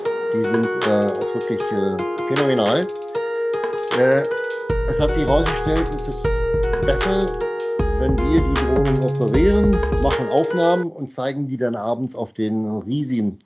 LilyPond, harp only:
\new Staff \with { instrumentName = "Harp" } { \time 4/4 \key ees \minor \tempo 4 = 155 bes'4 ges'8 ges'8 aes'4 bes'4 | aes'4 f'8 f'8 aes'2 | bes'4 aes'8 aes'8 bes'4 ces''4 | bes'4 ges'8 ges'8 aes'2 |
bes'4 ges'8 ges'8 aes'4 bes'4 | aes'4 f'8 f'8 aes'2 | bes'4 aes'8 aes'8 bes'4 ces''4 | }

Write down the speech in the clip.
Die sind äh, auch wirklich äh, phänomenal. Es hat sich herausgestellt, es ist besser, wenn wir die Drohnen operieren, machen Aufnahmen und zeigen die dann abends auf den riesigen